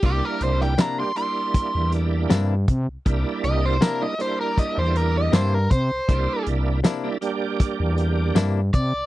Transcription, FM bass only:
\new Staff \with { instrumentName = "FM bass" } { \clef bass \time 4/4 \key c \mixolydian \tempo 4 = 79 c,16 r16 c,8 r4 r16 e,8. g,8 c16 c,16 | c,16 r16 c,8 r4 r16 e,8. g,8 c16 c,16 | c,16 r16 c,8 r4 r16 e,8. g,8 c16 c,16 | }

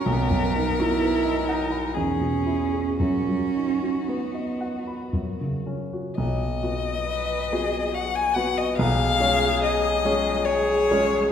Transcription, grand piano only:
\new Staff \with { instrumentName = "Grand piano" } { \time 3/4 \key b \major \tempo 4 = 65 b,,16 fis,16 dis'16 fis'16 b'16 dis''16 fis''16 b''16 e,16 b,16 e'16 gis'16 | fis,16 fis16 dis'16 fis'16 b'16 dis''16 fis''16 b''16 fis,16 cis16 cis'16 fis'16 | b,,8 <b fis' b'>4 <b fis' b'>4 <b fis' b'>8 | b,,8 <gis cis' cis''>4 <gis cis' cis''>4 <gis cis' cis''>8 | }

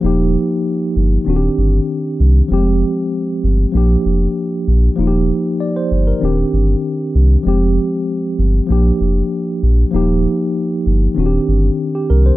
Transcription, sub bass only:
\new Staff \with { instrumentName = "Sub bass" } { \clef bass \time 4/4 \key bes \mixolydian \tempo 4 = 97 ees,,8. r8. g,,8 ees,,8 g,,8 r8 c,8 | f,,8. r8. g,,8 bes,,8 f,,8 r8 bes,,8 | ees,,8. r8. g,,8 ees,,8 g,,8 r8 c,8 | f,,8. r8. g,,8 bes,,8 f,,8 r8 bes,,8 |
ees,,8. r8. g,,8 ees,,8 g,,8 r8 c,8 | }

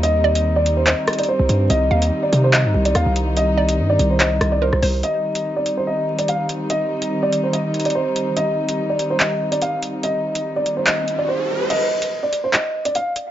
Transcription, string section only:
\new Staff \with { instrumentName = "String section" } { \time 4/4 \key c \minor \tempo 4 = 144 << { <ees ees'>1 | <ees ees'>1~ | <ees ees'>1 | <ees ees'>1~ |
<ees ees'>1~ | <ees ees'>1~ | <ees ees'>1 | r1 | } \\ { <g c'>1~ | <g c'>1~ | <g c'>1 | <g c'>1~ |
<g c'>1~ | <g c'>1~ | <g c'>1 | r1 | } >> }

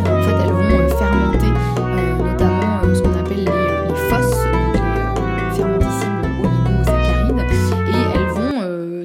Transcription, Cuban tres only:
\new Staff \with { instrumentName = "Cuban tres" } { \time 4/4 \key b \phrygian \tempo 4 = 141 e'8 ais'4 cis''4 e'4 fis'8 | dis'8 fis'4 dis'4 b'8 dis'8 g'8 | e'8 g'4 b'4 e'4 g'8 | e'8 g'4 e'4 a'8 e'8 fis'8 |
dis'8 fis'4 a'4 dis'4 g'8 | }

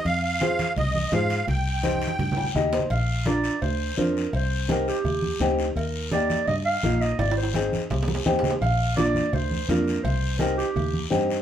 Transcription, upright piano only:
\new Staff \with { instrumentName = "Upright piano" } { \time 4/4 \key c \minor \tempo 4 = 168 r4 <f' aes' c''>8 r4. <f' aes' c''>8 r8 | r4 <ees' g' c''>8 r4 g''8 <ees' g' ees''>8 c''8 | r4 <d' f' bes'>8 r4. <d' f' c''>8 r8 | r4 <c' ees' g'>8 r4. <c' ees' g'>8 r8 |
r4 <bes ees' g'>8 r4. <bes ees' f'>8 r8 | r4 <c' ees' aes'>8 r4. <c' ees' g'>8 r8 | r4 <bes d' f'>8 r4. <bes d' f'>8 r8 | r4 <c' ees' g'>8 r4. <c' ees' g'>8 r8 | }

